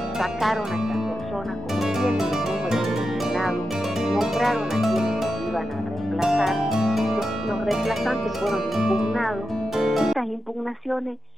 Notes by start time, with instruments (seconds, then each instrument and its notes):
Already playing: nylon-string guitar E2 G3 A#3 E4, bouzouki C#4 E5
0.15 nylon-string guitar E2, bouzouki A#3 F5
0.40 nylon-string guitar G3 A#3 E4, bouzouki C#4 E5
0.65 nylon-string guitar A2, bouzouki A3 D5
0.93 nylon-string guitar A3 C#4 E4
1.20 nylon-string guitar E2
1.44 nylon-string guitar A3 C#4 E4
1.69 nylon-string guitar G2, bouzouki B3 D5
1.81 bouzouki A3 C#5
1.94 nylon-string guitar G3 B3 D4, bouzouki A#3 D5
2.19 nylon-string guitar D3, bouzouki B3 E5
2.33 bouzouki A#3 D5
2.45 nylon-string guitar G3 B3 D4, bouzouki A3 C#5
2.70 nylon-string guitar A#2, bouzouki F3 A#4
2.84 bouzouki F3 A4
2.94 nylon-string guitar F3 A#3 D4, bouzouki G3 A#4
3.20 nylon-string guitar F2, bouzouki A#3 D5
3.45 nylon-string guitar F3 A#3 D4
3.71 nylon-string guitar G2, bouzouki A#3 D5
3.84 bouzouki A3 C#5
3.95 nylon-string guitar G3 A#3 D4, bouzouki A#3 D5
4.21 nylon-string guitar D3, bouzouki A#3 E5
4.33 bouzouki A#3 D5
4.45 nylon-string guitar G3 A#3 D4, bouzouki A3 C#5
4.70 nylon-string guitar A2, bouzouki A3 D5
4.83 bouzouki C#4 E5
4.95 nylon-string guitar E3 A3 C#4, bouzouki A#3 D5
5.21 nylon-string guitar E2, bouzouki C#4 E5
5.46 nylon-string guitar E3 A3 C#4
5.71 nylon-string guitar G2
5.97 nylon-string guitar G3 B3 D4
6.21 nylon-string guitar D3, bouzouki D4 F5
6.46 nylon-string guitar G3 B3 D4, bouzouki E4 G5
6.71 nylon-string guitar A2, bouzouki C#4 E5
6.97 nylon-string guitar A3 C#4 E4, bouzouki A#3 D5
7.21 nylon-string guitar E2, bouzouki C#4 E5
7.47 nylon-string guitar A3 C#4 E4
7.71 nylon-string guitar E2, bouzouki A#3 D5
7.83 bouzouki A3 C#5
7.96 nylon-string guitar G3 A#3 E4, bouzouki A#3 D5
8.23 nylon-string guitar E2
8.34 bouzouki C#4 E5
8.46 nylon-string guitar G3 A#3 E4, bouzouki A#3 D5
8.72 nylon-string guitar A2, bouzouki A3 D5
8.98 nylon-string guitar A3 C#4 E4
9.24 nylon-string guitar E2
9.49 nylon-string guitar A3 C#4 E4
9.72 nylon-string guitar D3, bouzouki F3 A4
9.96 nylon-string guitar A3 D4 F4, bouzouki C#4 E5